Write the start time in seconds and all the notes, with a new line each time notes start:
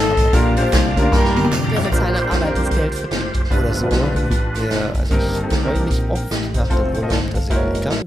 Already playing: G#1 C4 D#4 A4 D#5 F5 C6
0.17 A1, kick, closed hi-hat, tambourine
0.33 A#1 A#2 A#3 D4 F4 G4 A#4 D5 A#5, kick, closed hi-hat, tambourine
0.57 A#3 D4 F4 G4 C5, closed hi-hat, tambourine
0.72 C2, kick, snare, clap, closed hi-hat, tambourine
0.96 D2 A#3 C#4 F4 G4 A#4, kick, closed hi-hat, tambourine
1.02 D4
1.12 G2 D4 G4 A#4, kick, snare, tambourine
1.24 snare
1.36 high tom, tambourine
1.44 high tom
1.51 F2, clap, mid tom, tambourine
1.64 mid tom
1.76 floor tom, tambourine
1.84 floor tom
1.91 A#1 A#2 D4 F4 G4 A#4 C5, kick, closed hi-hat
2.16 closed hi-hat
2.23 D4 F4 G4 A#4
2.31 F2, kick, snare, closed hi-hat
2.43 D4 F4 G4 A#4
2.55 D3 G3 C4, kick, closed hi-hat
2.71 D2, kick, closed hi-hat
2.96 closed hi-hat
3.11 F1, snare, closed hi-hat
3.34 F#1, kick, closed hi-hat
3.44 C5, snare
3.50 G1 G2 D4 F4 G4 B4, kick, closed hi-hat
3.74 F3 A3 B3, closed hi-hat
3.83 D4 F4 G4 B4
3.91 B1, kick, snare, closed hi-hat
4.03 D4 F4 G4 B4
4.15 D2, kick, closed hi-hat
4.30 A1, kick, closed hi-hat
4.55 snare, closed hi-hat
4.71 F1, snare, closed hi-hat
4.94 F#1, kick, closed hi-hat
5.03 snare
5.09 G1 G2 D#3 A#3 C4 D4 D#4 G4 A#4, kick, closed hi-hat
5.35 closed hi-hat
5.43 C4 D#4 G4 A4
5.50 D2, kick, snare, closed hi-hat
5.62 C4 D4 G4 A#4
5.67 D#4
5.75 C2 D#3 A#3 D4, kick, closed hi-hat
5.90 A#1, kick, closed hi-hat
6.15 A#4 G5, closed hi-hat
6.31 A1 G4 D#5, snare, closed hi-hat
6.54 G1 D#4 C5, kick, closed hi-hat
6.63 snare
6.70 F1 F3 A3 C4 F4 A4 C5, kick, closed hi-hat
6.94 closed hi-hat
7.02 C4 F4 A4 D#5
7.10 G1 C5 A5, kick, snare, closed hi-hat
7.34 A4 F5, kick, closed hi-hat
7.50 F#1 E3 G#3 A#3 E4 F#4 A#4 C5, kick, closed hi-hat
7.56 C#5
7.75 closed hi-hat
7.90 A1, snare, closed hi-hat